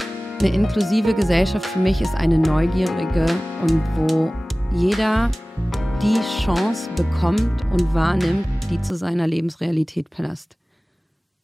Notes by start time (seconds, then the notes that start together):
Already playing: G#3 A#3 D#4 F4
0.00 clap
0.40 A#1 C#5, closed hi-hat
0.64 D#5
0.81 F5, closed hi-hat
1.05 C2 C#4 A#4
1.22 C2 C4 G#4 G#5, kick, closed hi-hat
1.46 F4 C#5
1.63 G#5, clap, closed hi-hat
1.87 C#2, kick
2.04 F#1 A#5, closed hi-hat
2.43 G#1 F#3 A#3 C4, kick, closed hi-hat
2.47 F4
2.85 F#3 A#3 C4 G#4, closed hi-hat
3.10 A#1, kick
3.27 clap, closed hi-hat
3.68 G#1, closed hi-hat
4.09 closed hi-hat
4.33 A#1
4.50 A#1, kick, closed hi-hat
4.92 G#1, clap, closed hi-hat
5.15 G#1, kick
5.33 closed hi-hat
5.57 A#1
5.72 C2 G3 A#3 C4, kick, closed hi-hat
5.76 D#4
6.13 G3 A#3 C4 D#4, closed hi-hat
6.39 C#2, kick
6.56 clap, closed hi-hat
6.97 D#2, closed hi-hat
7.38 A#1, closed hi-hat
7.62 C2, kick
7.79 kick, closed hi-hat
8.03 C#2
8.21 clap, closed hi-hat
8.44 C2, kick
8.62 G1, closed hi-hat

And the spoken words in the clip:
eine inklusive Gesellschaft für mich ist eine neugierige und wo jeder die Chance bekommt und wahrnimmt, die zu seiner Lebensrealität passt.